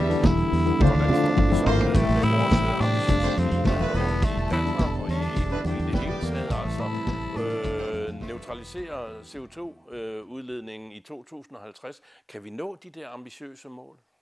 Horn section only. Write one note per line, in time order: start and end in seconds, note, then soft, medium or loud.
0.81 0.90 A3 medium
0.81 0.90 C4 medium
0.81 0.90 F4 medium
0.81 0.90 C5 loud
1.66 1.84 A3 medium
1.66 1.84 C4 loud
1.66 1.84 F4 loud
1.66 1.84 C5 loud
3.23 3.32 A3 loud
3.23 3.32 C4 loud
3.23 3.32 G4 medium
3.23 3.32 C5 loud
3.66 3.75 A3 medium
3.66 3.75 C4 medium
3.66 3.75 G4 loud
3.66 3.75 C5 medium
3.80 4.16 G3 loud
3.80 4.16 B3 loud
3.80 4.16 E4 loud
3.80 4.16 B4 loud
5.51 5.60 G3 loud
5.51 5.60 B3 loud
5.51 5.60 E4 loud
5.51 5.60 B4 loud
5.94 6.03 G3 medium
5.94 6.03 B3 medium
5.94 6.03 E4 medium
5.94 6.03 B4 loud
6.07 6.26 B3 loud
6.07 6.26 D4 loud
6.07 6.26 G4 loud
6.07 6.26 D5 loud
7.78 7.88 A3 medium
7.78 7.88 C4 loud
7.78 7.88 G4 medium
7.78 7.88 C5 loud
8.21 8.30 A3 medium
8.21 8.30 C4 medium
8.21 8.30 G4 medium
8.21 8.30 C5 loud
8.35 8.54 G3 loud
8.35 8.54 B3 medium
8.35 8.54 E4 loud
8.35 8.54 B4 loud
10.06 10.16 G3 medium
10.06 10.15 B3 medium
10.06 10.16 E4 medium
10.06 10.15 B4 loud
10.49 10.58 G3 medium
10.49 10.58 B3 medium
10.49 10.58 E4 medium
10.49 10.58 B4 medium
10.63 10.82 G3 medium
10.63 10.82 B3 loud
10.63 10.81 E4 loud
10.63 10.82 B4 loud